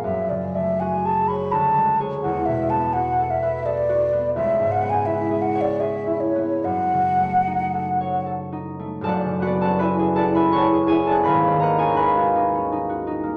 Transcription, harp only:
\new Staff \with { instrumentName = "Harp" } { \time 3/4 \key fis \minor \tempo 4 = 82 << { r2. | r2. | r2. | r2. |
<a' d'' fis'' a''>8 <fis' b' d'' fis''>16 <a' d'' fis'' a''>16 <b' e'' gis'' b''>8 <a' d'' fis'' a''>16 <b' e'' gis'' b''>16 <cis'' fis'' a'' cis'''>8 <gis' cis'' e'' gis''>16 <a' d'' fis'' a''>16 | <b' eis'' gis'' b''>8 <ais' dis'' fis'' ais''>16 <gis' cis'' eis'' gis''>16 <b' eis'' gis'' b''>2 | } \\ { \tuplet 3/2 { <fis, aes aes' des''>8 cis8 a8 fis'8 gis'8 cis''8 d,8 gis8 <gis' cis''>8 } | \tuplet 3/2 { e,8 b,8 b8 fis'8 a'8 b'8 a'8 fis'8 b8 } | \tuplet 3/2 { cis,8 gis,8 b8 e'8 gis'8 cis''8 gis'8 e'8 b8 } | \tuplet 3/2 { fis,8 cis8 a8 dis'8 a'8 cis''8 a'8 dis'8 a8 } |
<fis,, fis,>16 cis16 b16 cis'16 e'16 gis'16 e'16 cis'16 e'16 gis'16 e'16 b16 | gis,,16 dis,16 ais16 cis'16 dis'16 fis'16 dis'16 cis'16 dis'16 fis'16 dis'16 ais16 | } >> }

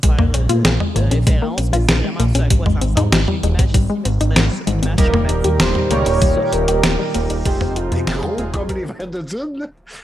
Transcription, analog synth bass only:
\new Staff \with { instrumentName = "Analog synth bass" } { \clef bass \time 4/4 \key ees \mixolydian \tempo 4 = 97 bes,,16 bes,,16 bes,,16 bes,16 bes,,16 r16 aes,,16 bes,,16 bes,,16 r16 bes,,16 bes,,16 bes,,16 r16 bes,,16 bes,,16 | aes,,16 aes,,16 aes,,16 aes,16 aes,,16 r16 ees,,16 aes,,16 aes,,16 r16 aes,,16 aes,,16 aes,,16 r16 aes,,16 aes,,16 | ees,,16 ees,,16 ees,,16 ees,16 ees,,16 r16 des,16 ees,,16 ees,,16 r16 ees,,16 ees,,16 ees,,16 r16 ees,,16 ees,,16 | f,,16 f,,16 f,,16 f,16 f,,16 r16 ees,,16 f,,16 f,16 r16 f,,16 f,,16 f,,16 r16 f,,16 c,16 | }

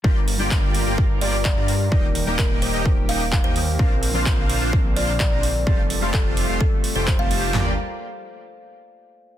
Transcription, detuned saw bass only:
\new Staff \with { instrumentName = "Detuned saw bass" } { \clef bass \time 4/4 \key g \minor \tempo 4 = 128 g,,8. g,,4 g,,8. g,,8. g,8. | ees,,8. ees,,4 ees,,8. ees,,8. ees,8. | bes,,8. bes,,4 bes,,8. bes,,8. bes,,8. | f,,8. f,,4 f,,16 r8. f,,8 f,,8. |
g,,8 r2. r8 | }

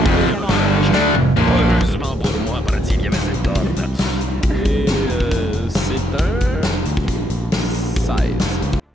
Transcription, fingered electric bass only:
\new Staff \with { instrumentName = "Fingered electric bass" } { \clef bass \time 4/4 \key bes \lydian \tempo 4 = 136 f,,8 r8 g,,4 d,8 f,,8 bes,,4 | d,,8 d,,8 d,,8 d,,8 d,,4 d,,8 b,,8 | c,8 c,8 c,4 c,4 g,,8 e,,8 | f,,8 f,,8 f,,8 f,,8 f,,4 f,,8 d,8 |
bes,,8 bes,,8 bes,,4 bes,,4 f,,8 cis,8 | }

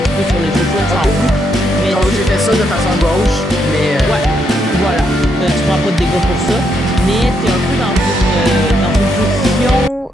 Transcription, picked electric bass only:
\new Staff \with { instrumentName = "Picked electric bass" } { \clef bass \time 4/4 \key g \mixolydian \tempo 4 = 121 g,,8 g,,8 d,8 g,,8 g,,4 g,,4 | g,,8 g,,8 d,8 g,,8 g,,4 g,,4 | d,8 d,8 a,8 d,8 d,4 d,4 | f,,8 f,,8 c,8 f,,8 f,,4 f,,4 |
g,,8 g,,8 g,,8 g,,8 g,,8 g,,8 g,,8 d,8 | }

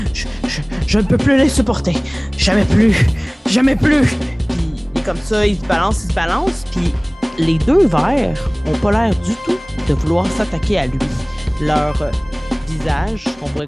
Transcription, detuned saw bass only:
\new Staff \with { instrumentName = "Detuned saw bass" } { \clef bass \time 4/4 \key ees \mixolydian \tempo 4 = 159 ees,,2~ ees,,8. r8. des,8~ | des,2~ des,8 bes,,4 ees,8~ | ees,8 r4 f,,4 ees,8 bes,,4 | f,,2~ f,,8. aes,,4~ aes,,16 |
f,,2~ f,,8. r8. ees,,8~ | ees,,2~ ees,,8 c,4 f,8~ | f,8 r4 g,,4 f,8 g,,4 | ees,,2~ ees,,8. g,,4~ g,,16 |
ees,,2~ ees,,8. r8. des,8 | }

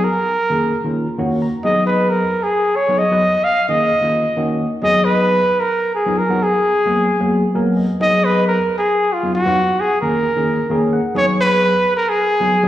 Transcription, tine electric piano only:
<<
  \new Staff \with { instrumentName = "Tine electric piano" } { \time 7/8 \key gis \dorian \tempo 4 = 132 r2 r8 cis''8 ais''8 | r2. r8 | r2. r8 | r2. r8 |
r2 r8 gis''8 dis''8 | r2. r8 | r2 r8 cis''8 fis''8 | r2. r8 | }
  \new Staff \with { instrumentName = "Tine electric piano" } { \time 7/8 \key gis \dorian r4 <dis ais cis' gis'>8 r16 <dis ais cis' eis'>8 r16 <dis ais cis' fis'>8. r16 | <fis b dis' gis'>4~ <fis b dis' gis'>16 r4. <fis b dis' gis'>16 r16 <fis b dis' b'>16 | r4 <dis ais cis' gis'>8 r16 <dis ais cis' eis'>8 r16 <dis ais cis' fis'>8. r16 | <fis b dis' gis'>4~ <fis b dis' gis'>16 r4. <fis b dis' eis'>16 r16 <fis b dis' fis'>16 |
r4 <fis ais b gis'>8 r16 <fis ais b gis'>8 r16 <fis ais b ais'>8. r16 | <fis b dis' gis'>4~ <fis b dis' gis'>16 r4. <fis b dis' eis'>16 r16 <fis b dis' eis'>16 | r4 <dis ais cis' gis'>8 r16 <dis ais cis' gis'>8 r16 <dis ais cis' gis'>8. r16 | <fis b dis' gis'>4~ <fis b dis' gis'>16 r4. <fis b dis' gis'>16 r16 <fis b dis' gis'>16 | }
>>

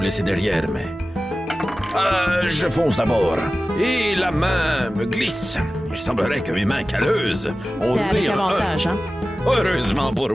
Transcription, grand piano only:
\new Staff \with { instrumentName = "Grand piano" } { \time 4/4 \key a \minor \tempo 4 = 190 <a a' a''>8 <e' e'' e'''>4 <a a' a''>4 <e' e'' e'''>4 <b b' b''>8 | <e e' e''>4 <gis gis' gis''>4 <b b' b''>8 <e' e'' e'''>4 <a a' a''>8 | r8 <e' e'' e'''>4 <a a' a''>4 <e' e'' e'''>4 <b b' b''>8 | <e e' e''>4 <gis gis' gis''>4 <b b' b''>8 <e' e'' e'''>4 <a a' a''>8~ |
<a a' a''>8 <e' e'' e'''>4 <a a' a''>4 <e' e'' e'''>4 <b b' b''>8 | <e e' e''>4 <gis gis' gis''>4 <b b' b''>8 <e' e'' e'''>4 <a a' a''>8~ | <a a' a''>8 <e' e'' e'''>4 <a a' a''>4 <g' e'' e'''>4 <b b' b''>8 | <e e' e''>4 <gis gis' gis''>4 <b b' b''>8 <e' e'' e'''>4 <a a' a''>8 | }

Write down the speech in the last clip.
laisser derrière, mais... Euh, je fonce d'abord. Et la main me glisse. Il semblerait que mes mains calleuses ont C'est avec roulé en un. avantage, hein? Heureusement pour